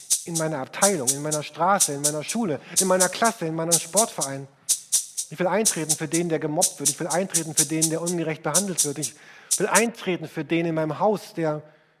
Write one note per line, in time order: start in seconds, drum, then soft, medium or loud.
0.11 shaker medium
0.35 shaker soft
0.83 shaker medium
1.08 shaker medium
1.32 shaker soft
1.81 shaker medium
2.05 shaker medium
2.29 shaker soft
2.77 shaker medium
3.01 shaker medium
3.25 shaker soft
3.72 shaker medium
3.97 shaker medium
4.21 shaker soft
4.70 shaker medium
4.93 shaker medium
5.18 shaker soft
5.66 shaker medium
5.90 shaker medium
6.14 shaker soft
6.62 shaker medium
6.86 shaker medium
7.11 shaker soft
7.35 shaker medium
7.58 shaker medium
7.82 shaker medium
8.07 shaker soft
8.55 shaker medium
8.79 shaker medium
9.03 shaker soft
9.52 shaker medium
9.76 shaker medium